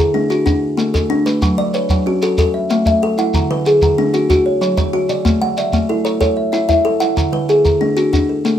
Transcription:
Already playing: kalimba D3 G#4 A4 B4
0.14 kalimba A3 D4
0.30 kalimba D4 F#4, shekere
0.46 kalimba D4 F#4, shekere
0.77 kalimba A3 A4, shekere
0.94 kalimba A3 A4, shekere
1.10 kalimba D4
1.26 kalimba A3 B4, shekere
1.42 kalimba F#3, shekere
1.58 kalimba F#3 D5
1.74 kalimba B4 C#5, shekere
1.90 kalimba F#3, shekere
2.06 kalimba C#4 F#4
2.22 kalimba F#4 A4, shekere
2.38 kalimba A4, shekere
2.54 kalimba E5
2.70 kalimba A3 E5, shekere
2.86 kalimba A3 E5, shekere
3.02 kalimba A4
3.18 kalimba E4 F#5, shekere
3.34 kalimba D3, shekere
3.51 kalimba D3 B4
3.66 kalimba G#4 A4, shekere
3.82 kalimba D3, shekere
3.98 kalimba A3 D4
4.14 kalimba D4 F#4, shekere
4.30 kalimba F#4, shekere
4.46 kalimba C#5
4.61 kalimba F#3 C#5, shekere
4.78 kalimba F#3 C#5, shekere
4.93 kalimba F#4
5.09 kalimba C#3 D5, shekere
5.25 kalimba A3, shekere
5.42 kalimba A3 F#5
5.57 kalimba D5 E5, shekere
5.73 kalimba A3, shekere
5.89 kalimba E4 A4
6.05 kalimba A4 C#5, shekere
6.21 kalimba A4 C#5, shekere
6.37 kalimba E5
6.52 kalimba E4 E5, shekere
6.69 kalimba E4 E5, shekere
6.85 kalimba A4
7.00 kalimba E4 F#5, shekere
7.17 kalimba D3, shekere
7.33 kalimba D3 B4
7.49 kalimba G#4 A4, shekere
7.65 kalimba D3, shekere
7.81 kalimba A3 D4
7.97 kalimba D4 F#4, shekere
8.13 kalimba D4 F#4, shekere
8.29 kalimba A4
8.45 kalimba A3 A4, shekere

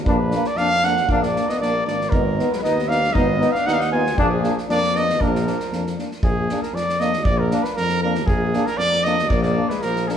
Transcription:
0.06 tuba A#1, euphonium A#3, trombone D4, trumpet B4, kick
0.31 euphonium A#3, trombone D4, snare
0.44 trumpet D5, snare
0.56 tuba F2, euphonium A#3, trombone D4, trumpet F5, snare
0.71 snare
0.83 euphonium A#3, trombone D4, trumpet F#5, snare
0.97 snare
1.08 tuba A#1, euphonium A#3, alto saxophone D4, trombone D4, trumpet F5, kick
1.23 alto saxophone A#3, trumpet D5, snare
1.34 euphonium A#3, trombone D4, snare
1.49 alto saxophone B3, trumpet D#5, snare
1.60 tuba A#1, alto saxophone A#3, euphonium A#3, trombone D4, trumpet D5, snare
1.86 tuba G#1, alto saxophone A#3, euphonium A#3, trombone D4, trumpet D5, snare
2.01 snare
2.10 tuba G#1, alto saxophone D#3, euphonium B3, trombone D#4, trumpet A#4, kick
2.38 euphonium B3, trombone D#4, snare
2.50 alto saxophone G#3, trumpet A#4 B4, snare
2.55 alto saxophone F#3 G#3, trumpet B4
2.63 tuba D#2, alto saxophone B3, euphonium B3, trombone D#4, trumpet D#5, snare
2.79 snare
2.88 euphonium B3, alto saxophone D4, trombone D#4, trumpet F5, snare
3.04 snare
3.13 tuba G#1, alto saxophone B3, euphonium B3, trombone D#4, trumpet D#5, kick
3.40 euphonium B3, trombone D#4, snare
3.52 alto saxophone D4, trumpet F5, snare
3.66 tuba D#2, euphonium B3, trombone D#4, alto saxophone D#4, trumpet F#5, snare
3.71 alto saxophone D4, trumpet F5
3.79 alto saxophone D#4, trumpet F#5, snare
3.92 euphonium B3, trombone D#4, alto saxophone F4, trumpet G#5
4.06 snare
4.18 tuba A#1, alto saxophone F3, euphonium A#3, trombone D4, trumpet G#4, kick
4.42 euphonium A#3, trombone D4, snare
4.58 snare
4.68 tuba F2, euphonium A#3, alto saxophone A#3, trombone D4, trumpet D5, snare
4.83 snare
4.94 euphonium A#3, alto saxophone B3, trombone D4, trumpet D#5, snare
5.09 snare
5.20 tuba A#1, alto saxophone F3, euphonium A#3, trombone D4, trumpet A#4, kick
5.35 snare
5.44 euphonium A#3, trombone D4, snare
5.60 snare
5.71 tuba F2, euphonium A#3, trombone D4, snare
5.87 snare
5.97 euphonium A#3, trombone D4, snare
6.11 snare
6.23 tuba A#1, trumpet G#4, kick
6.49 euphonium A#3, trombone D4, snare
6.62 trumpet A#4, snare
6.73 tuba F2, trumpet D5, snare
6.89 snare
7.00 euphonium A#3, trombone D4, trumpet D#5, snare
7.13 snare
7.24 tuba A#1, trumpet D5, kick
7.40 trumpet A#4
7.51 euphonium A#3, trombone D4, snare
7.63 trumpet B4, snare
7.76 tuba F2, trumpet A#4, snare
7.89 snare
8.03 euphonium A#3, trombone D4, trumpet A#4
8.15 snare
8.26 tuba A#1, trumpet G#4, kick
8.53 euphonium A#3, trombone D4, snare
8.66 trumpet A#4, snare
8.77 tuba F2, trumpet D5, snare
8.92 snare
9.04 euphonium A#3, trombone D4, trumpet D#5, snare
9.19 snare
9.29 tuba A#1, alto saxophone A#3, trumpet D5, kick
9.43 alto saxophone A#3, trumpet D5, snare
9.56 euphonium A#3, trombone D4
9.69 alto saxophone G#3, trumpet B4, snare
9.81 tuba A#1, alto saxophone F3, trumpet A#4, snare
9.96 snare
10.07 alto saxophone F3, euphonium A#3, trombone D4, trumpet G#4 A#4, snare

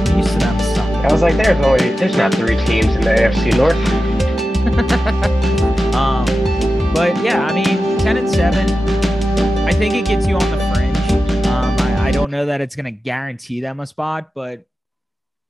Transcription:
Already playing: reed electric piano G3 A#3 D4 G4, analog synth pad G3 A4
0.02 reed electric piano G3 A#3, nylon-string guitar G4, kick, closed hi-hat
0.06 analog synth bass A1, reed electric piano D4
0.11 reed electric piano G4
0.26 snare
0.40 nylon-string guitar D5, snare, closed hi-hat
0.59 nylon-string guitar D5, closed hi-hat
0.75 snare, closed hi-hat
0.94 nylon-string guitar G4
1.07 reed electric piano G3 A#3 D4, nylon-string guitar G4, closed hi-hat
1.12 reed electric piano G4
1.29 snare
1.44 analog synth bass A1, nylon-string guitar D5, closed hi-hat
1.63 nylon-string guitar D5
1.79 snare, closed hi-hat
1.97 nylon-string guitar G4, closed hi-hat
2.13 nylon-string guitar G4, snare, closed hi-hat
2.32 snare, closed hi-hat
2.47 analog synth bass C2, nylon-string guitar D5, closed hi-hat
2.66 nylon-string guitar D5, snare, closed hi-hat
2.77 reed electric piano A3 C4, analog synth pad G4
2.81 analog synth bass A1, analog synth pad G3, reed electric piano E4, nylon-string guitar G4, kick, closed hi-hat
2.87 reed electric piano G4
3.02 snare
3.16 nylon-string guitar C5, closed hi-hat
3.35 nylon-string guitar A5, snare
3.51 snare, closed hi-hat
3.69 nylon-string guitar G4, closed hi-hat
3.82 reed electric piano A3 C4, nylon-string guitar G4
3.86 reed electric piano E4, snare, closed hi-hat
3.91 reed electric piano G4
4.19 nylon-string guitar C5, kick, closed hi-hat
4.38 nylon-string guitar A5, closed hi-hat
4.55 analog synth bass C2, closed hi-hat
4.73 nylon-string guitar G4, kick
4.88 nylon-string guitar G4, snare, closed hi-hat
5.23 nylon-string guitar C5, kick, closed hi-hat
5.42 nylon-string guitar A5, snare
5.53 reed electric piano A3 C4
5.58 analog synth bass A1, reed electric piano E4, kick, closed hi-hat
5.62 reed electric piano G4
5.77 nylon-string guitar G4, snare
5.93 nylon-string guitar G4, snare, closed hi-hat
6.27 nylon-string guitar C5, snare, closed hi-hat
6.45 nylon-string guitar A5, kick
6.59 reed electric piano A3 C4 E4, closed hi-hat
6.64 reed electric piano G4
6.80 nylon-string guitar G4, kick
6.96 nylon-string guitar G4, closed hi-hat
7.16 snare
7.28 reed electric piano A3 C4 E4, nylon-string guitar C5, closed hi-hat
7.33 reed electric piano G4
7.49 nylon-string guitar A5
7.64 snare, closed hi-hat
7.83 nylon-string guitar G4
7.97 reed electric piano A3 C4 E4, nylon-string guitar G4, kick, closed hi-hat
8.02 reed electric piano G4
8.30 analog synth bass A1, reed electric piano G3 A#3, nylon-string guitar D5, kick, closed hi-hat
8.36 reed electric piano D4 G4
8.52 nylon-string guitar D5, snare
8.68 closed hi-hat
8.87 nylon-string guitar G4, snare
9.02 nylon-string guitar G4, snare, closed hi-hat
9.21 closed hi-hat
9.33 reed electric piano G3 A#3, closed hi-hat
9.37 reed electric piano D4, nylon-string guitar D5, snare
9.43 reed electric piano G4
9.56 nylon-string guitar D5
9.71 kick, closed hi-hat
9.90 nylon-string guitar G4, closed hi-hat
10.06 analog synth bass A1, nylon-string guitar G4, closed hi-hat
10.25 kick
10.40 nylon-string guitar D5, snare, closed hi-hat
10.60 nylon-string guitar D5
10.75 kick, closed hi-hat
10.94 nylon-string guitar G4, snare
11.05 reed electric piano G3 A#3
11.09 analog synth bass A1, reed electric piano D4, nylon-string guitar G4, kick, closed hi-hat
11.14 reed electric piano G4
11.29 snare
11.44 nylon-string guitar D5, snare, closed hi-hat
11.62 nylon-string guitar D5
11.78 snare, closed hi-hat
11.97 nylon-string guitar G4, kick
12.11 reed electric piano G3 A#3 D4, nylon-string guitar G4, closed hi-hat
12.15 reed electric piano G4

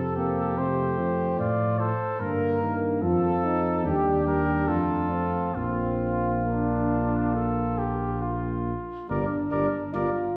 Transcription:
Already playing: tuba F2, trombone C3, french horn C4, trumpet A4
0.16 french horn A#3, trumpet G4
0.57 trombone C3, french horn A3, trumpet C5
0.99 trombone F3
1.39 tuba A2, trumpet F4 D5
1.79 trumpet A4 C5
2.20 tuba G2, trombone D3, french horn A#3, trumpet A#4
2.61 trombone D#3
3.02 tuba F2, trombone F3, french horn F4, trumpet A4
3.45 french horn D#4
3.85 tuba D#2, trombone G3, french horn D4, trumpet G4
4.26 trombone G3, trumpet A#4
4.68 tuba F2, trombone A3, trumpet F4 A4
5.11 french horn C4
5.55 tuba A#1, trombone A#3, french horn C4, trumpet F4
6.45 french horn A#3, trumpet D4
7.35 trumpet A4
7.78 trumpet G4
8.22 trumpet F4
9.09 tuba G1, trombone G3, french horn D4, trumpet A#4 D5
9.51 tuba G1, trombone G3, trumpet A#4 D5
9.94 tuba G1, trombone G3, french horn F4, trumpet A#4 D5

